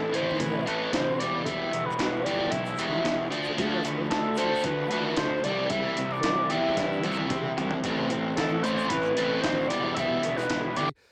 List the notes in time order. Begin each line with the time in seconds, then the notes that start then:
Already playing: A1 A2 E3 A3 C4 E4 A4
0.12 A2 E3 A3 B4 C5, closed hi-hat
0.40 A1 A2 E3 E4 B4, kick, closed hi-hat
0.66 A1 A2 E3 A3 B4, closed hi-hat
0.93 D2 A2 E3 C4 C5, kick, snare, closed hi-hat
1.19 E1 E2 B2 E3 G3 D5, closed hi-hat
1.45 E1 E2 B2 E3 G3 E5, kick, closed hi-hat
1.72 E1 E2 B2 B3, closed hi-hat
1.85 B4
1.99 E1 E2 B2 E4, kick, snare, closed hi-hat
2.24 G1 E2 B2 E3 G4 D5, closed hi-hat
2.51 B1 E2 B2 E4 E5, kick, closed hi-hat
2.78 E1 E2 B2 E3 G3, closed hi-hat
3.04 E2 B2 B3, kick, snare, closed hi-hat
3.30 D2 D3 F3 A3 D4, closed hi-hat
3.57 D2 D3 F3 A3 D4, kick, closed hi-hat
3.84 D2 D3 A3, closed hi-hat
4.10 D2 D3 A3 D4 A4, kick, snare, closed hi-hat
4.37 D3 A3 D4 A4 C5, closed hi-hat
4.63 D2 D3 A3 D4 B4, kick, closed hi-hat
4.90 D2 D3 F3 A3 D4 B4, closed hi-hat
5.17 D2 D3 A3 C5, kick, snare, closed hi-hat
5.44 C2 C3 E3 G3 D5, closed hi-hat
5.70 C2 C3 E3 G3 E5, kick, closed hi-hat
5.97 C2 C3 E3 C4, closed hi-hat
6.12 D5
6.23 C2 C3 E3 E4, kick, snare, closed hi-hat
6.50 E2 C3 E3 G3 G4 E5, closed hi-hat
6.77 G2 C3 E3 E4 E5, kick, snare, closed hi-hat
7.03 C2 C3 E3 G3, closed hi-hat, high tom
7.17 high tom
7.30 C3 E3 C4, kick, closed hi-hat, mid tom
7.57 C2 C3 E3 E4, closed hi-hat, floor tom
7.71 floor tom
7.84 A1 A2 E3 A3 C4, kick, closed hi-hat
8.10 A1 A2 E3 C4, closed hi-hat
8.36 A1 A2 E3 E4 A4, kick, snare, closed hi-hat
8.63 A2 E3 A3 B4 C5, closed hi-hat
8.89 A1 A2 E3 E4 B4, kick, closed hi-hat
9.15 A1 A2 E3 A3 C4 B4, closed hi-hat
9.41 D2 A2 E3 C5, kick, snare, closed hi-hat
9.45 C4
9.68 E1 E2 B2 E3 G3 D5, closed hi-hat
9.95 E1 E2 B2 E3 G3 E5, kick, closed hi-hat
10.23 E1 E2 B2 B3, closed hi-hat
10.36 B4, snare
10.50 E1 E2 B2 E4, kick, snare, closed hi-hat
10.76 G1 E2 B2 E3 G4 D5, closed hi-hat